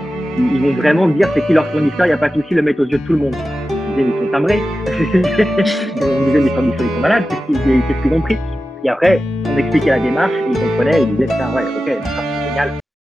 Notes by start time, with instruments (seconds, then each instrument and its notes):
Already playing: upright bass D2, nylon-string guitar D3 A3, cello F#3, twelve-string acoustic guitar A4
0.37 nylon-string guitar B3
0.81 nylon-string guitar A3
1.21 upright bass A1, nylon-string guitar B3, cello B3, twelve-string acoustic guitar D5
1.65 nylon-string guitar F#4
2.07 nylon-string guitar B3
2.51 nylon-string guitar F#4
2.92 upright bass D2, nylon-string guitar D3
3.31 cello D3, twelve-string acoustic guitar F4
3.38 cello C3, twelve-string acoustic guitar E4
3.45 cello D3, twelve-string acoustic guitar F4
3.69 cello D3, nylon-string guitar A3 D4 F4, twelve-string acoustic guitar G4
4.48 upright bass A1, cello F3, nylon-string guitar A3, twelve-string acoustic guitar A4
4.86 cello A3, twelve-string acoustic guitar C5
5.24 cello A3, nylon-string guitar A3 D4 F4, twelve-string acoustic guitar D5
5.97 cello A#3, twelve-string acoustic guitar D5
6.01 upright bass E2, nylon-string guitar E3, cello G#3, twelve-string acoustic guitar C#5
6.78 cello G#3, nylon-string guitar D4 E4 G#4, twelve-string acoustic guitar B4
7.30 cello D3, twelve-string acoustic guitar F#4
7.53 upright bass B1, nylon-string guitar B2, cello E3, twelve-string acoustic guitar G#4
8.29 nylon-string guitar D4 E4 G#4
9.04 upright bass A1, nylon-string guitar A3
9.45 cello D3, twelve-string acoustic guitar F4
9.72 cello F3, twelve-string acoustic guitar A4
9.77 cello E3, nylon-string guitar D4 E4 A4, twelve-string acoustic guitar G4
10.53 upright bass A1, cello E3, nylon-string guitar A3, twelve-string acoustic guitar A4
10.91 cello A3, twelve-string acoustic guitar C#5
11.27 cello C#4, nylon-string guitar E4 A4 C#5, twelve-string acoustic guitar E5
12.03 upright bass D2, nylon-string guitar D3, cello D4, twelve-string acoustic guitar F5